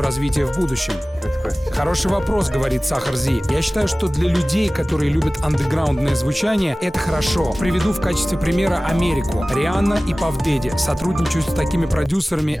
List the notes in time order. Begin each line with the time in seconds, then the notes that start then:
0.04 G1 A4, kick, closed hi-hat
0.36 F1 C5, kick, closed hi-hat
0.47 A#4, closed hi-hat
0.54 closed hi-hat
0.61 closed hi-hat
0.68 closed hi-hat
0.79 D#5
0.90 D5, snare, clap, closed hi-hat
1.01 D2
1.22 C5, closed hi-hat
1.28 F1
1.55 G1, closed hi-hat
1.76 G1 A4, kick, closed hi-hat
1.98 closed hi-hat
2.09 G1 C5, kick, closed hi-hat
2.20 A#4
2.41 G1, kick, closed hi-hat
2.51 D#5
2.63 D5, closed hi-hat
2.95 C5, closed hi-hat
3.06 snare, clap
3.27 G2 A#4, kick, closed hi-hat
3.49 G1 A4, kick, closed hi-hat
3.81 D2 A#4, kick, closed hi-hat
3.92 A4, closed hi-hat
4.00 closed hi-hat
4.07 closed hi-hat
4.14 closed hi-hat
4.24 D5
4.35 C5, snare, clap, closed hi-hat
4.68 A#4, closed hi-hat
5.00 D2, closed hi-hat
5.22 G1 A4, kick, closed hi-hat
5.43 closed hi-hat
5.51 G2 A#4, kick, closed hi-hat
5.58 closed hi-hat
5.65 A4
5.86 G1, kick, closed hi-hat
5.97 D5
6.08 C5, kick, snare
6.40 A#4
6.73 A4
6.94 G1 A#2 G3 D4 G4 A4 A5, kick, closed hi-hat, crash
7.16 A3
7.27 F1 C6, kick, closed hi-hat
7.37 G3 A#5, closed hi-hat
7.45 closed hi-hat
7.52 closed hi-hat
7.59 A#3 D5, closed hi-hat
7.70 D2 D#6
7.80 G3 C5 D6, snare, clap, closed hi-hat
7.86 F1
8.02 G1 D4 A#4, kick
8.12 C6, closed hi-hat
8.24 G3 D5
8.45 G1 G4 C5, closed hi-hat
8.67 G1 G3 D5 A5, kick, closed hi-hat
8.88 A3, cross-stick, closed hi-hat
8.99 C6, closed hi-hat
9.10 G3 A#5
9.32 G1 A#3 F5, kick, closed hi-hat
9.42 D#6
9.53 G3 G5 D6, closed hi-hat
9.75 G1 D4, kick
9.86 C6, closed hi-hat
9.96 G3, snare, clap
10.18 G4 A#5, snare, open hi-hat
10.40 G1 D3 F3 A3 D4 D5 A5, kick, closed hi-hat
10.61 F3
10.72 D2 A#5, kick, closed hi-hat
10.83 D3 A5, closed hi-hat
10.90 closed hi-hat
10.97 closed hi-hat
11.04 A3 F5, closed hi-hat
11.15 D6
11.26 D3 D5 C6, snare, clap, closed hi-hat
11.47 G1 D4 C5, kick
11.58 A#5, closed hi-hat
11.69 D3 D5
11.91 D2 C5 D5, closed hi-hat